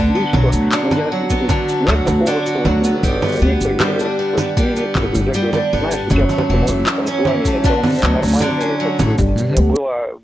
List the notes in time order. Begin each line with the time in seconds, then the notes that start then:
Already playing: D3 B3 D4
0.15 B3
0.33 B1 F#3, low conga
0.53 D2, shaker
0.72 D3, clap, shaker
0.91 F#4, low conga, shaker
1.12 F#3
1.30 B3, kick, shaker
1.49 D3, kick, low conga, shaker
1.69 B3, shaker
1.88 D2 F#3, clap
2.07 D2, low conga, shaker
2.26 D3, shaker
2.46 F#4, shaker
2.65 D2 F#3, low conga
2.84 B3, shaker
3.03 G1 G3, kick, shaker
3.22 B3, low conga, shaker
3.25 shaker
3.29 shaker
3.32 shaker
3.36 shaker
3.39 D2 B3, shaker
3.61 G1, shaker
3.80 G3, clap, low conga, shaker
3.99 D4, shaker
4.19 B3
4.38 B3, low conga, shaker
4.57 G3, kick, shaker
4.76 B3, shaker
4.95 G1 B3, kick, clap, low conga
5.15 G1, shaker
5.34 G3, shaker
5.53 D4, low conga, shaker
5.73 G1 B3
5.91 B3, shaker
6.10 F#1 F#2, kick, low conga, shaker
6.19 low conga
6.29 A3, low conga, shaker
6.38 low conga
6.49 E1 E3
6.67 F#1, shaker
6.86 F#2, clap, shaker
7.07 C#4, shaker
7.25 E3, low conga
7.45 A3, kick, shaker
7.64 D3, kick, shaker
7.84 A3, low conga, shaker
7.87 shaker
7.89 shaker
7.92 shaker
7.94 shaker
7.96 shaker
7.98 shaker
8.02 D2 F#3, clap, shaker
8.22 D2, shaker
8.25 shaker
8.28 shaker
8.29 shaker
8.32 shaker
8.34 shaker
8.36 shaker
8.38 low conga, shaker
8.41 D3, shaker
8.61 C#4, shaker
8.80 F#3
8.99 A1 A3, low conga, shaker
9.18 G1 G3, kick, shaker
9.38 B3, shaker
9.57 D2 B3, closed hi-hat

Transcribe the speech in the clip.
злюсь, что, ну я, то есть нет такого, что вот э, некоторые, то есть мне некоторые друзья говорят, знаешь, у тебя просто может быть там желания нет, да у меня нормальные, как бы, mm-hmm. у меня было,